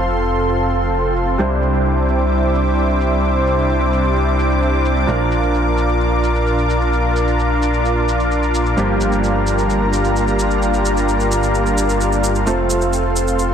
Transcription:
Already playing: F1 A3 C4 F4 A4 C5 F5 C6
0.01 shaker
0.24 shaker
0.35 shaker
0.47 shaker
0.70 shaker
0.81 shaker
0.93 shaker
1.05 shaker
1.16 shaker
1.28 shaker
1.38 C2 C3 G3 C4 D4 E4 C5 E5 D6, shaker
1.62 shaker
1.74 shaker
1.85 shaker
2.08 shaker
2.20 shaker
2.32 shaker
2.55 shaker
2.66 shaker
2.78 shaker
2.89 shaker
3.01 shaker
3.12 shaker
3.24 shaker
3.47 shaker
3.58 shaker
3.70 shaker
3.81 shaker
3.93 shaker
4.04 shaker
4.16 shaker
4.39 shaker
4.51 shaker
4.62 shaker
4.74 shaker
4.85 shaker
4.97 shaker
5.07 A#1 A#2 F3 A#3 D4 F4 A#4 F5, shaker
5.31 shaker
5.43 shaker
5.54 shaker
5.78 shaker
5.89 shaker
6.01 shaker
6.24 shaker
6.35 shaker
6.47 shaker
6.58 shaker
6.70 shaker
6.81 shaker
6.93 shaker
7.16 shaker
7.28 shaker
7.39 shaker
7.62 shaker
7.74 shaker
7.85 shaker
8.08 shaker
8.20 shaker
8.31 shaker
8.43 shaker
8.55 shaker
8.66 shaker
8.76 G1 G2 F3 G3 A#3 D4 F4 G4 A#4 A#5, shaker
9.01 shaker
9.12 shaker
9.24 shaker
9.47 shaker
9.58 shaker
9.70 shaker
9.93 shaker
10.05 shaker
10.16 shaker
10.28 shaker
10.39 shaker
10.51 shaker
10.62 shaker
10.74 shaker
10.85 shaker
10.97 shaker
11.08 shaker
11.20 shaker
11.32 shaker
11.43 shaker
11.55 shaker
11.66 shaker
11.78 shaker
11.89 shaker
12.01 shaker
12.12 shaker
12.24 shaker
12.35 shaker
12.46 F1 A3 C4 F4 A4 C5 C6, shaker
12.70 shaker
12.81 shaker
12.93 shaker
13.16 shaker
13.28 shaker
13.39 shaker

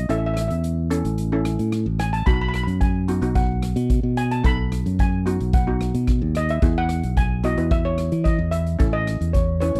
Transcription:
Already playing: D#5
0.09 A1 C#4 E4 A4 E5, closed hi-hat
0.18 E5
0.26 E5
0.34 E5, cross-stick, closed hi-hat
0.41 E5
0.48 E2 E5, closed hi-hat
0.64 closed hi-hat
0.90 C#4 E4 A4, closed hi-hat
1.05 A1, closed hi-hat
1.18 closed hi-hat
1.32 C#4 E4 A4
1.45 cross-stick, closed hi-hat
1.59 A2, closed hi-hat
1.72 cross-stick, closed hi-hat
1.86 A1
1.99 G#5, cross-stick, closed hi-hat
2.13 A5, closed hi-hat
2.26 B1 B3 D#4 F#4 B5, kick, closed hi-hat
2.34 B5
2.41 B5
2.49 B5
2.54 B5, cross-stick, closed hi-hat
2.64 F#2 B5
2.68 closed hi-hat
2.81 G#5, kick, closed hi-hat
3.08 B3 D#4 F#4, closed hi-hat
3.21 B1 B3 D#4 F#4, closed hi-hat
3.35 F#5, kick, closed hi-hat
3.62 cross-stick, closed hi-hat
3.76 B2, closed hi-hat
3.90 kick, closed hi-hat
4.03 B2
4.17 G#5, closed hi-hat
4.31 A5, closed hi-hat
4.44 B1 B3 D#4 A4 B5, kick, closed hi-hat
4.72 cross-stick, closed hi-hat
4.86 F#2, closed hi-hat
4.99 G#5, kick, closed hi-hat
5.26 B3 D#4 F#4, closed hi-hat
5.40 B1, closed hi-hat
5.53 F#5, kick, closed hi-hat
5.67 B3 D#4 F#4
5.81 cross-stick, closed hi-hat
5.94 B2, closed hi-hat
6.07 kick, cross-stick, closed hi-hat
6.22 D#2
6.35 D#5, cross-stick, closed hi-hat
6.49 E5, closed hi-hat
6.62 E2 B3 E4 G#4, kick, closed hi-hat
6.78 F#5
6.89 cross-stick, closed hi-hat
7.03 B1, closed hi-hat
7.17 G#5, kick, closed hi-hat
7.44 B3 E4 F#4 D#5, closed hi-hat
7.58 E2 B3 E4 B4, closed hi-hat
7.71 E5, kick, closed hi-hat
7.85 C#5
7.98 cross-stick, closed hi-hat
8.12 E3, closed hi-hat
8.24 D#5, kick, closed hi-hat
8.39 E2
8.51 E5, closed hi-hat
8.67 closed hi-hat
8.79 A1 C#4 E4 A4, kick, closed hi-hat
8.93 D#5
9.07 cross-stick, closed hi-hat
9.21 E2, closed hi-hat
9.33 C#5, kick, closed hi-hat
9.60 C#4 E4 B4 C#5, closed hi-hat
9.68 C#5
9.75 A1 C#5, closed hi-hat

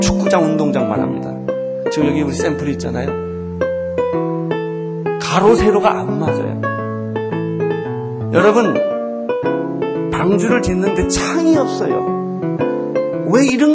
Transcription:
Already playing: G3 A#3 F4 A#4 C5
0.26 D5
0.42 A3
0.78 A#3 E5
0.95 C3 C4 E4 A#4
1.48 C5
1.86 A#4
2.00 F2 C4 E4
2.40 A4
3.08 A4
3.61 C5
3.98 B4
4.13 E3 F#4
4.51 A4
5.06 G#4
5.48 F4
5.58 F#4
5.72 F#3
6.08 G#3
6.26 A2 A3 C#4 B4
6.63 C#5
6.78 A3
7.16 A4
7.31 E3 A4
7.60 G#4
7.70 A4
7.85 B2
8.21 A2
8.37 G#3 D4 F#4 C#5
8.65 C#5
8.75 D5
8.91 A#3
9.29 B4
9.43 C#3 F3 B3 E4 B4
9.82 A4
9.95 E3
10.32 F3
10.49 F#3 C#4 E4 B4
10.86 A4
11.01 C#4
11.38 E4
11.54 C#3 F#4
11.90 F#4
12.07 F#3
12.42 E3
12.59 D3 A3 C4 F4 B4
12.95 C5
13.13 E3

